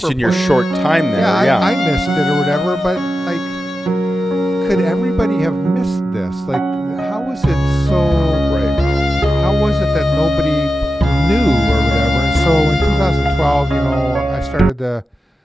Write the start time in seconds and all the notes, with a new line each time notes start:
0.26 F#3 C#5
0.70 C#4 D#5
1.16 F#3
1.61 C#4 F5
2.07 F#3 F#5
2.53 D#5
2.96 C#4 C#5
3.86 F#3 A#4
4.31 C#4
4.76 F#3
5.21 C#4
5.65 F#3
6.54 C#4 F#5
6.99 D#5
7.44 C#2 C#3 C#5
7.89 G#3 D#5
8.11 C#2
8.33 C#4
8.78 C#2 F4 F5
9.22 C#2 G#4 D#5
10.12 C#4
11.01 C#2 C#3 F5
11.46 G#3
11.68 C#2
11.91 C#4
12.35 C#2 F4
12.80 C#2 G#4
13.26 F5
13.70 C#4 D#5
13.92 D#5
14.15 C#5
14.59 F#1 F#3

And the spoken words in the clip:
Just in your report- short time there. yeah, Yeah. I, I missed it or whatever, but like, could everybody have missed this? Like, how was it so? right. How was it that nobody knew or whatever? And so in 2012, you know, I started to,